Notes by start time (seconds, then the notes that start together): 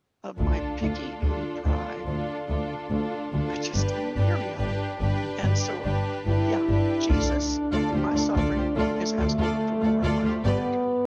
0.38 D2 D4 F4 A4, taiko
0.81 D2 D4 F4 A4
1.22 D2 D4 F4 A4
1.64 D2 D4 F4 A4
2.06 D2 D4 F4 A4
2.48 D2 D4 F4 A4
2.90 D2 D4 F4 A4
3.32 D2 D4 F4 A4
3.73 G1 G2 D4 G4 B4
4.15 G1 G2 D4 G4 B4
4.57 G1 G2 D4 G4 B4
4.99 G1 G2 D4 G4 B4
5.41 G1 G2 D4 G4 B4
5.83 G1 G2 D4 G4 B4
6.26 G1 G2 D4 E4 G4 B4
6.67 G1 G2 D4 G4 B4
7.08 D2 D4 F4 A4 D5, taiko
7.72 D2 F4 A4 D5
7.93 D2 F4 G4 C5
8.14 D2 F4 A4 D5
8.35 D2 F4 A4 D5, taiko
8.56 D2 F4 G4 C5
8.77 D2 A3 F4 A4 D5
9.18 D2 F4 A4 D5
9.39 D2 F4 A4 D5
9.81 D2 F4 A4 D5
10.02 D2 F4 A4 D5
10.23 D2 F4 G4 C5
10.44 G1 G2 B3 G4 B4 D5